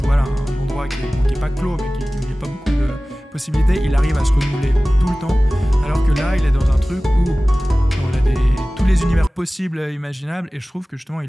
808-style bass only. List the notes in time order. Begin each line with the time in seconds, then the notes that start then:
0.04 F#1
1.13 F#1
3.54 F#1
3.87 F#1
4.09 C#2
4.20 F#1
4.63 F#1
4.85 F#1
5.29 F#1
5.51 F#2
5.63 F#1
5.95 F#1
6.17 G#1
6.39 F#1
6.61 C#2
7.04 F#1
7.38 F#1
7.70 F#2
8.14 F#1
8.36 F#1
8.79 F#1
9.13 C#2